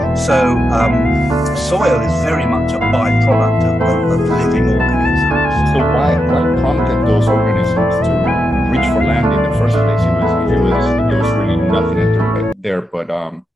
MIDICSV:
0, 0, Header, 1, 5, 480
1, 0, Start_track
1, 0, Tempo, 500835
1, 30, Time_signature, 2, 2, 24, 8
1, 4830, Tempo, 493016
1, 12118, End_track
2, 0, Start_track
2, 0, Title_t, "Clarinet"
2, 0, Program_c, 0, 71
2, 37, Note_on_c, 0, 76, 78
2, 275, Note_off_c, 0, 76, 0
2, 281, Note_on_c, 0, 80, 89
2, 502, Note_off_c, 0, 80, 0
2, 529, Note_on_c, 0, 80, 66
2, 746, Note_off_c, 0, 80, 0
2, 762, Note_on_c, 0, 77, 85
2, 871, Note_off_c, 0, 77, 0
2, 885, Note_on_c, 0, 76, 88
2, 1007, Note_on_c, 0, 77, 84
2, 1022, Note_off_c, 0, 76, 0
2, 1243, Note_off_c, 0, 77, 0
2, 1369, Note_on_c, 0, 74, 79
2, 1476, Note_off_c, 0, 74, 0
2, 1486, Note_on_c, 0, 74, 65
2, 1721, Note_on_c, 0, 76, 84
2, 1736, Note_off_c, 0, 74, 0
2, 2682, Note_off_c, 0, 76, 0
2, 2693, Note_on_c, 0, 77, 87
2, 2799, Note_off_c, 0, 77, 0
2, 2805, Note_on_c, 0, 76, 89
2, 2924, Note_on_c, 0, 77, 87
2, 2938, Note_off_c, 0, 76, 0
2, 3162, Note_on_c, 0, 76, 104
2, 3176, Note_off_c, 0, 77, 0
2, 3629, Note_off_c, 0, 76, 0
2, 3635, Note_on_c, 0, 72, 88
2, 3871, Note_on_c, 0, 71, 84
2, 3885, Note_off_c, 0, 72, 0
2, 3993, Note_off_c, 0, 71, 0
2, 4007, Note_on_c, 0, 68, 76
2, 4224, Note_off_c, 0, 68, 0
2, 4243, Note_on_c, 0, 68, 83
2, 4361, Note_on_c, 0, 69, 73
2, 4376, Note_off_c, 0, 68, 0
2, 4593, Note_off_c, 0, 69, 0
2, 4598, Note_on_c, 0, 81, 90
2, 4683, Note_off_c, 0, 81, 0
2, 4683, Note_on_c, 0, 81, 61
2, 4729, Note_on_c, 0, 80, 103
2, 4743, Note_off_c, 0, 81, 0
2, 4844, Note_on_c, 0, 81, 109
2, 4859, Note_off_c, 0, 80, 0
2, 5089, Note_on_c, 0, 80, 98
2, 5104, Note_off_c, 0, 81, 0
2, 5140, Note_on_c, 0, 81, 99
2, 5155, Note_off_c, 0, 80, 0
2, 5233, Note_on_c, 0, 80, 104
2, 5247, Note_off_c, 0, 81, 0
2, 5562, Note_on_c, 0, 76, 91
2, 5576, Note_off_c, 0, 80, 0
2, 5799, Note_off_c, 0, 76, 0
2, 5827, Note_on_c, 0, 74, 84
2, 5941, Note_on_c, 0, 71, 72
2, 5956, Note_off_c, 0, 74, 0
2, 6169, Note_off_c, 0, 71, 0
2, 6187, Note_on_c, 0, 71, 79
2, 6291, Note_on_c, 0, 72, 75
2, 6306, Note_off_c, 0, 71, 0
2, 6771, Note_on_c, 0, 74, 87
2, 6786, Note_off_c, 0, 72, 0
2, 6918, Note_off_c, 0, 74, 0
2, 6924, Note_on_c, 0, 74, 56
2, 7023, Note_on_c, 0, 72, 106
2, 7037, Note_off_c, 0, 74, 0
2, 7492, Note_on_c, 0, 74, 91
2, 7507, Note_off_c, 0, 72, 0
2, 7734, Note_on_c, 0, 76, 98
2, 7749, Note_off_c, 0, 74, 0
2, 7980, Note_on_c, 0, 80, 87
2, 7995, Note_off_c, 0, 76, 0
2, 8209, Note_off_c, 0, 80, 0
2, 8222, Note_on_c, 0, 80, 69
2, 8433, Note_off_c, 0, 80, 0
2, 8458, Note_on_c, 0, 77, 92
2, 8575, Note_on_c, 0, 76, 95
2, 8590, Note_off_c, 0, 77, 0
2, 8690, Note_on_c, 0, 77, 84
2, 8704, Note_off_c, 0, 76, 0
2, 8923, Note_off_c, 0, 77, 0
2, 9040, Note_on_c, 0, 74, 89
2, 9150, Note_off_c, 0, 74, 0
2, 9173, Note_on_c, 0, 74, 71
2, 9414, Note_on_c, 0, 76, 94
2, 9429, Note_off_c, 0, 74, 0
2, 10124, Note_off_c, 0, 76, 0
2, 10131, Note_on_c, 0, 69, 67
2, 10259, Note_on_c, 0, 70, 78
2, 10273, Note_off_c, 0, 69, 0
2, 10382, Note_on_c, 0, 74, 67
2, 10397, Note_off_c, 0, 70, 0
2, 10431, Note_on_c, 0, 73, 70
2, 10446, Note_off_c, 0, 74, 0
2, 10499, Note_on_c, 0, 74, 94
2, 10514, Note_off_c, 0, 73, 0
2, 10621, Note_on_c, 0, 76, 83
2, 10636, Note_off_c, 0, 74, 0
2, 10735, Note_on_c, 0, 73, 74
2, 10749, Note_off_c, 0, 76, 0
2, 10844, Note_off_c, 0, 73, 0
2, 10859, Note_on_c, 0, 74, 83
2, 11069, Note_off_c, 0, 74, 0
2, 11093, Note_on_c, 0, 74, 65
2, 11174, Note_off_c, 0, 74, 0
2, 11174, Note_on_c, 0, 74, 47
2, 11210, Note_on_c, 0, 73, 75
2, 11225, Note_off_c, 0, 74, 0
2, 11319, Note_off_c, 0, 73, 0
2, 11324, Note_on_c, 0, 70, 84
2, 11541, Note_off_c, 0, 70, 0
2, 11551, Note_on_c, 0, 69, 80
2, 12019, Note_on_c, 0, 73, 78
2, 12034, Note_off_c, 0, 69, 0
2, 12118, Note_off_c, 0, 73, 0
2, 12118, End_track
3, 0, Start_track
3, 0, Title_t, "Trombone"
3, 0, Program_c, 1, 57
3, 9880, Note_on_c, 1, 69, 93
3, 10117, Note_on_c, 1, 68, 95
3, 10132, Note_off_c, 1, 69, 0
3, 10595, Note_off_c, 1, 68, 0
3, 12118, End_track
4, 0, Start_track
4, 0, Title_t, "Hammered dulcimer"
4, 0, Program_c, 2, 15
4, 274, Note_on_c, 2, 56, 71
4, 278, Note_on_c, 2, 64, 73
4, 281, Note_on_c, 2, 59, 65
4, 395, Note_off_c, 2, 64, 0
4, 397, Note_off_c, 2, 59, 0
4, 743, Note_off_c, 2, 56, 0
4, 754, Note_on_c, 2, 56, 56
4, 758, Note_on_c, 2, 59, 53
4, 761, Note_on_c, 2, 64, 65
4, 877, Note_off_c, 2, 59, 0
4, 879, Note_off_c, 2, 64, 0
4, 1044, Note_off_c, 2, 56, 0
4, 1244, Note_on_c, 2, 57, 64
4, 1246, Note_on_c, 2, 62, 60
4, 1250, Note_on_c, 2, 65, 66
4, 1362, Note_off_c, 2, 57, 0
4, 1362, Note_off_c, 2, 62, 0
4, 1364, Note_off_c, 2, 65, 0
4, 1726, Note_on_c, 2, 62, 58
4, 1728, Note_on_c, 2, 57, 54
4, 1733, Note_on_c, 2, 65, 68
4, 1843, Note_off_c, 2, 62, 0
4, 1844, Note_off_c, 2, 57, 0
4, 1846, Note_off_c, 2, 65, 0
4, 2216, Note_on_c, 2, 56, 57
4, 2219, Note_on_c, 2, 59, 56
4, 2222, Note_on_c, 2, 64, 72
4, 2330, Note_off_c, 2, 59, 0
4, 2331, Note_off_c, 2, 64, 0
4, 2683, Note_off_c, 2, 56, 0
4, 2693, Note_on_c, 2, 59, 63
4, 2694, Note_on_c, 2, 56, 64
4, 2701, Note_on_c, 2, 64, 74
4, 2807, Note_off_c, 2, 59, 0
4, 2811, Note_off_c, 2, 64, 0
4, 2968, Note_off_c, 2, 56, 0
4, 3170, Note_on_c, 2, 57, 67
4, 3175, Note_on_c, 2, 60, 56
4, 3180, Note_on_c, 2, 64, 76
4, 3285, Note_off_c, 2, 57, 0
4, 3287, Note_off_c, 2, 60, 0
4, 3290, Note_off_c, 2, 64, 0
4, 3647, Note_on_c, 2, 57, 65
4, 3648, Note_on_c, 2, 60, 54
4, 3652, Note_on_c, 2, 64, 71
4, 3762, Note_off_c, 2, 57, 0
4, 3762, Note_off_c, 2, 60, 0
4, 3765, Note_off_c, 2, 64, 0
4, 4115, Note_on_c, 2, 56, 63
4, 4123, Note_on_c, 2, 59, 65
4, 4126, Note_on_c, 2, 64, 78
4, 4239, Note_off_c, 2, 59, 0
4, 4240, Note_off_c, 2, 64, 0
4, 4582, Note_off_c, 2, 56, 0
4, 4594, Note_on_c, 2, 56, 58
4, 4594, Note_on_c, 2, 59, 49
4, 4601, Note_on_c, 2, 64, 63
4, 4712, Note_off_c, 2, 59, 0
4, 4715, Note_off_c, 2, 64, 0
4, 4879, Note_off_c, 2, 56, 0
4, 5081, Note_on_c, 2, 57, 64
4, 5089, Note_on_c, 2, 62, 61
4, 5093, Note_on_c, 2, 65, 74
4, 5197, Note_off_c, 2, 57, 0
4, 5201, Note_off_c, 2, 62, 0
4, 5203, Note_off_c, 2, 65, 0
4, 5564, Note_on_c, 2, 57, 66
4, 5566, Note_on_c, 2, 62, 55
4, 5569, Note_on_c, 2, 65, 63
4, 5680, Note_off_c, 2, 57, 0
4, 5680, Note_off_c, 2, 62, 0
4, 5682, Note_off_c, 2, 65, 0
4, 6045, Note_on_c, 2, 59, 58
4, 6046, Note_on_c, 2, 56, 71
4, 6055, Note_on_c, 2, 64, 79
4, 6161, Note_off_c, 2, 59, 0
4, 6165, Note_off_c, 2, 64, 0
4, 6506, Note_off_c, 2, 56, 0
4, 6518, Note_on_c, 2, 56, 66
4, 6525, Note_on_c, 2, 59, 55
4, 6528, Note_on_c, 2, 64, 71
4, 6641, Note_off_c, 2, 59, 0
4, 6643, Note_off_c, 2, 64, 0
4, 6806, Note_off_c, 2, 56, 0
4, 6996, Note_on_c, 2, 57, 62
4, 7000, Note_on_c, 2, 60, 63
4, 7004, Note_on_c, 2, 64, 75
4, 7117, Note_off_c, 2, 57, 0
4, 7119, Note_off_c, 2, 60, 0
4, 7121, Note_off_c, 2, 64, 0
4, 7481, Note_on_c, 2, 57, 64
4, 7486, Note_on_c, 2, 60, 57
4, 7491, Note_on_c, 2, 64, 61
4, 7600, Note_off_c, 2, 57, 0
4, 7601, Note_off_c, 2, 60, 0
4, 7604, Note_off_c, 2, 64, 0
4, 7945, Note_on_c, 2, 56, 67
4, 7955, Note_on_c, 2, 59, 53
4, 7957, Note_on_c, 2, 64, 72
4, 8076, Note_off_c, 2, 59, 0
4, 8077, Note_off_c, 2, 64, 0
4, 8427, Note_off_c, 2, 56, 0
4, 8439, Note_on_c, 2, 56, 63
4, 8449, Note_on_c, 2, 59, 58
4, 8450, Note_on_c, 2, 64, 69
4, 8563, Note_off_c, 2, 59, 0
4, 8564, Note_off_c, 2, 64, 0
4, 8725, Note_off_c, 2, 56, 0
4, 8908, Note_on_c, 2, 57, 68
4, 8916, Note_on_c, 2, 62, 59
4, 8917, Note_on_c, 2, 65, 71
4, 9032, Note_off_c, 2, 57, 0
4, 9036, Note_off_c, 2, 62, 0
4, 9036, Note_off_c, 2, 65, 0
4, 9399, Note_on_c, 2, 57, 60
4, 9402, Note_on_c, 2, 62, 55
4, 9405, Note_on_c, 2, 65, 74
4, 9518, Note_off_c, 2, 57, 0
4, 9519, Note_off_c, 2, 62, 0
4, 9519, Note_off_c, 2, 65, 0
4, 9866, Note_on_c, 2, 56, 69
4, 9872, Note_on_c, 2, 59, 55
4, 9876, Note_on_c, 2, 64, 71
4, 9993, Note_off_c, 2, 59, 0
4, 9995, Note_off_c, 2, 64, 0
4, 10337, Note_off_c, 2, 56, 0
4, 10346, Note_on_c, 2, 56, 66
4, 10350, Note_on_c, 2, 59, 60
4, 10353, Note_on_c, 2, 64, 83
4, 10472, Note_off_c, 2, 59, 0
4, 10472, Note_off_c, 2, 64, 0
4, 10642, Note_off_c, 2, 56, 0
4, 10825, Note_on_c, 2, 57, 65
4, 10829, Note_on_c, 2, 61, 60
4, 10833, Note_on_c, 2, 64, 71
4, 10949, Note_off_c, 2, 57, 0
4, 10951, Note_off_c, 2, 61, 0
4, 10953, Note_off_c, 2, 64, 0
4, 11306, Note_on_c, 2, 57, 57
4, 11309, Note_on_c, 2, 61, 53
4, 11313, Note_on_c, 2, 64, 61
4, 11430, Note_off_c, 2, 57, 0
4, 11431, Note_off_c, 2, 61, 0
4, 11431, Note_off_c, 2, 64, 0
4, 11794, Note_on_c, 2, 57, 69
4, 11797, Note_on_c, 2, 61, 62
4, 11805, Note_on_c, 2, 64, 72
4, 11912, Note_off_c, 2, 57, 0
4, 11914, Note_off_c, 2, 61, 0
4, 11918, Note_off_c, 2, 64, 0
4, 12118, End_track
5, 0, Start_track
5, 0, Title_t, "Double bass"
5, 0, Program_c, 3, 43
5, 13, Note_on_c, 3, 28, 80
5, 309, Note_off_c, 3, 28, 0
5, 505, Note_on_c, 3, 35, 88
5, 798, Note_off_c, 3, 35, 0
5, 994, Note_on_c, 3, 38, 94
5, 1284, Note_off_c, 3, 38, 0
5, 1473, Note_on_c, 3, 38, 84
5, 1763, Note_off_c, 3, 38, 0
5, 1958, Note_on_c, 3, 40, 85
5, 2247, Note_off_c, 3, 40, 0
5, 2447, Note_on_c, 3, 28, 73
5, 2660, Note_off_c, 3, 28, 0
5, 2678, Note_on_c, 3, 32, 79
5, 2895, Note_off_c, 3, 32, 0
5, 2921, Note_on_c, 3, 33, 96
5, 3208, Note_off_c, 3, 33, 0
5, 3399, Note_on_c, 3, 40, 86
5, 3686, Note_off_c, 3, 40, 0
5, 3874, Note_on_c, 3, 28, 84
5, 4161, Note_off_c, 3, 28, 0
5, 4358, Note_on_c, 3, 35, 97
5, 4642, Note_off_c, 3, 35, 0
5, 4833, Note_on_c, 3, 38, 82
5, 5122, Note_off_c, 3, 38, 0
5, 5318, Note_on_c, 3, 38, 98
5, 5606, Note_off_c, 3, 38, 0
5, 5789, Note_on_c, 3, 40, 94
5, 6080, Note_off_c, 3, 40, 0
5, 6280, Note_on_c, 3, 35, 89
5, 6568, Note_off_c, 3, 35, 0
5, 6757, Note_on_c, 3, 33, 89
5, 7045, Note_off_c, 3, 33, 0
5, 7234, Note_on_c, 3, 29, 79
5, 7523, Note_off_c, 3, 29, 0
5, 7708, Note_on_c, 3, 28, 84
5, 7999, Note_off_c, 3, 28, 0
5, 8195, Note_on_c, 3, 36, 92
5, 8484, Note_off_c, 3, 36, 0
5, 8674, Note_on_c, 3, 38, 88
5, 8962, Note_off_c, 3, 38, 0
5, 9157, Note_on_c, 3, 33, 91
5, 9444, Note_off_c, 3, 33, 0
5, 9634, Note_on_c, 3, 40, 88
5, 9922, Note_off_c, 3, 40, 0
5, 10108, Note_on_c, 3, 35, 97
5, 10397, Note_off_c, 3, 35, 0
5, 10586, Note_on_c, 3, 33, 75
5, 10876, Note_off_c, 3, 33, 0
5, 11071, Note_on_c, 3, 40, 85
5, 11359, Note_off_c, 3, 40, 0
5, 11561, Note_on_c, 3, 33, 93
5, 11845, Note_off_c, 3, 33, 0
5, 12032, Note_on_c, 3, 33, 82
5, 12118, Note_off_c, 3, 33, 0
5, 12118, End_track
0, 0, End_of_file